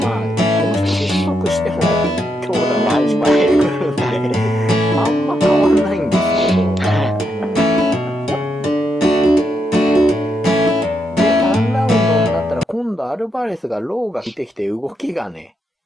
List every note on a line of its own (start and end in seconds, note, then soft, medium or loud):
0.02 0.71 A2 medium
0.37 0.59 E3 loud
0.37 0.60 A3 medium
0.37 0.60 C#4 medium
0.37 0.58 E4 loud
0.60 0.74 C#4 medium
0.60 0.73 E4 medium
0.74 1.09 G2 medium
1.09 1.44 F#2 medium
1.46 2.15 E2 medium
1.81 2.03 E3 medium
1.81 2.04 G#3 loud
1.81 2.04 B3 medium
1.81 2.03 E4 loud
2.04 2.18 B3 soft
2.04 2.17 E4 medium
2.18 2.87 B2 medium
2.53 2.88 E3 medium
2.53 2.88 G#3 medium
2.53 2.89 B3 loud
2.53 2.89 E4 loud
2.90 3.24 D3 medium
3.25 3.47 D3 loud
3.25 3.47 A3 loud
3.25 3.48 D4 medium
3.25 3.47 F#4 loud
3.48 3.62 D4 soft
3.48 3.61 F#4 medium
3.61 3.96 C#3 medium
3.98 4.32 B2 medium
4.34 5.03 A2 loud
4.69 4.91 E3 loud
4.69 4.91 A3 loud
4.69 4.92 C#4 loud
4.69 4.91 E4 loud
4.92 5.06 C#4 soft
4.92 5.05 E4 medium
5.05 5.39 D3 medium
5.41 5.63 D3 loud
5.41 5.63 A3 medium
5.41 5.63 D4 loud
5.41 5.62 F#4 medium
5.63 5.77 D4 soft
5.63 5.76 F#4 medium
5.77 6.46 E2 medium
6.12 6.47 E3 medium
6.12 6.47 G#3 loud
6.12 6.48 B3 loud
6.12 6.48 E4 loud
6.48 6.83 F#2 medium
6.84 7.19 G#2 loud
7.20 7.90 A2 medium
7.55 7.78 E3 medium
7.55 7.79 A3 medium
7.55 7.79 C#4 medium
7.55 7.77 E4 medium
7.78 7.93 C#4 medium
7.78 7.92 E4 medium
7.92 8.27 B2 medium
8.28 8.63 C#3 medium
8.64 9.00 D3 medium
9.01 9.23 D3 medium
9.01 9.23 A3 loud
9.01 9.23 D4 loud
9.01 9.22 F#4 medium
9.23 9.37 D4 soft
9.23 9.36 F#4 medium
9.37 10.06 A2 medium
9.72 9.94 D3 medium
9.72 9.95 A3 medium
9.72 9.95 D4 medium
9.72 9.94 F#4 loud
9.95 10.09 D4 medium
9.95 10.08 F#4 medium
10.09 10.78 A2 medium
10.44 10.67 E3 medium
10.44 10.67 A3 loud
10.44 10.67 C#4 loud
10.44 10.66 E4 loud
10.67 10.82 C#4 soft
10.67 10.80 E4 medium
10.82 11.51 E2 medium
11.17 11.39 E3 medium
11.17 11.39 A3 medium
11.17 11.40 C#4 loud
11.17 11.38 E4 medium
11.40 11.54 C#4 soft
11.40 11.53 E4 medium
11.54 12.23 A2 medium
11.89 12.24 E3 medium
11.89 12.24 A3 loud
11.89 12.25 C#4 medium
11.89 12.25 E4 loud
12.26 12.63 E2 medium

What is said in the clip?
まあ、この人失速しても強打を打前にち込ん前にでくるんで、あんま変わんないんですけど、うん。で、3ラウンドになったら今度アルバレスがローが来てきて動きがね、